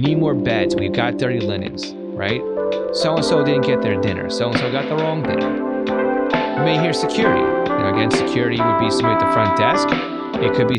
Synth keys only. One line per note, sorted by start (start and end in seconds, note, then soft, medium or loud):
0.04 0.52 G3 medium
0.04 0.52 D4 medium
0.04 0.53 E4 medium
0.04 0.54 F4 medium
0.09 0.54 C5 loud
0.75 1.99 G3 medium
0.75 1.99 D4 medium
0.75 2.00 E4 medium
0.75 2.00 F4 medium
0.80 1.87 C5 medium
2.30 2.55 A4 soft
2.30 2.54 C5 medium
2.57 2.99 B4 medium
2.57 2.99 D5 medium
3.01 3.43 C5 soft
3.01 3.43 E5 medium
3.17 4.63 A3 medium
3.17 4.63 C4 medium
3.17 4.64 D4 medium
3.17 4.64 G4 medium
3.22 3.28 A#4 medium
3.28 4.68 B4 loud
5.23 5.70 A3 medium
5.23 5.70 C4 medium
5.23 5.71 D4 medium
5.23 5.72 G4 medium
5.28 5.72 C5 medium
5.88 6.81 A3 medium
5.88 6.82 C4 medium
5.88 6.82 D4 medium
5.88 6.34 G4 medium
5.88 6.31 G5 medium
5.92 5.97 B4 medium
5.98 6.32 C5 medium
6.33 6.55 C5 medium
6.33 6.57 E5 medium
6.33 6.56 A5 medium
6.56 7.00 A4 medium
6.56 7.00 C5 medium
6.56 6.75 F#5 medium
6.77 7.19 E5 medium
7.03 7.46 F#4 soft
7.03 7.45 A4 medium
7.20 7.68 F3 medium
7.20 7.69 C4 medium
7.20 7.69 D4 medium
7.20 7.70 E4 medium
7.25 7.70 G4 loud
7.91 8.52 F3 medium
7.91 8.52 C4 medium
7.91 8.53 D4 medium
7.91 8.53 E4 medium
7.96 8.54 G4 medium
8.80 10.04 F3 medium
8.80 10.04 C4 medium
8.80 10.05 D4 medium
8.80 10.05 E4 medium
8.84 10.06 G4 medium
10.33 10.75 A3 medium
10.33 10.75 C4 medium
10.33 10.75 D4 medium
10.33 10.75 G4 medium
10.38 10.44 A#4 medium
10.44 10.75 B4 loud